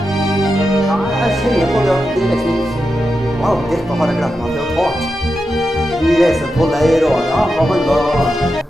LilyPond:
<<
  \new Staff \with { instrumentName = "Violin section" } { \time 4/4 \key ees \major \tempo 4 = 112 g''8. f''16 ees''8 d''8 ees''8. g''16 f''8. ees''16 | c''4 bes'2 d''8. c''16 | ees''8. g''4 aes''16 g''8. f''16 ees''8. c''16 | d''8. ees''16 f''8. ees''16 d''4 f''8. ees''16 | }
  \new Staff \with { instrumentName = "Viola section" } { \time 4/4 \key ees \major g'4 bes'4 c''4 aes'4 | g'2.~ g'8 r8 | bes'4 c''8 bes'4. c''4 | bes'4 aes'4 bes'4 aes'4 | }
  \new Staff \with { instrumentName = "Violin section" } { \time 4/4 \key ees \major <ees' g'>4 <ees' g'>4 <ees' aes'>2 | <ees' g'>4 <ees' g'>4 <d' f'>4 d'8. c'16 | ees'8. g'4 aes'16 g'8. f'16 ees'8. c'16 | d'8. ees'16 f'8. ees'16 d'4 f'8. ees'16 | }
  \new Staff \with { instrumentName = "Cello section" } { \clef bass \time 4/4 \key ees \major g,2 c2 | bes,4 d8. c16 d4 f4 | ees,8 ees,8 ees,8 ees,8 ees,8 ees,8 ees,8 ees,8 | f,8 f,8 f,8 f,8 f,8 f,8 f,8 f,8 | }
  \new Staff \with { instrumentName = "Double bass section" } { \clef bass \time 4/4 \key ees \major g,,2 c,2 | bes,,2.~ bes,,8 r8 | ees,8 ees,8 ees,8 ees,8 ees,8 ees,8 ees,8 ees,8 | f,,8 f,,8 f,,8 f,,8 f,,8 f,,8 f,,8 f,,8 | }
>>